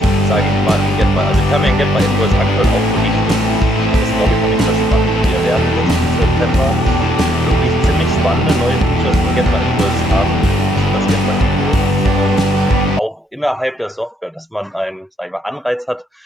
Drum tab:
HH |o-o-o-o-|o-o-o-o-|o-o-o-o-|o-o-o-o-|
SD |--o---o-|--o---o-|--o---o-|--o---o-|
BD |o--ooo-o|o--ooo-o|o--ooo-o|o--ooo-o|

HH |o-o-o-o-|
SD |--o---o-|
BD |o--ooo-o|